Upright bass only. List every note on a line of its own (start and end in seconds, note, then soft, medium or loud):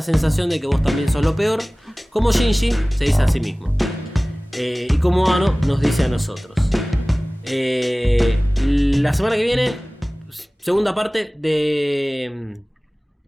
0.14 0.33 G1 medium
0.72 0.86 G1 medium
2.19 3.04 G1 medium
3.08 3.26 G1 loud
3.65 3.79 G1 medium
4.90 5.60 D2 medium
5.63 5.96 A#1 medium
6.00 6.18 G1 loud
6.58 6.71 G1 medium
8.04 8.90 G1 medium
8.93 9.11 C2 loud
9.51 9.64 C2 medium
10.76 11.45 G1 medium
11.49 11.82 D#2 medium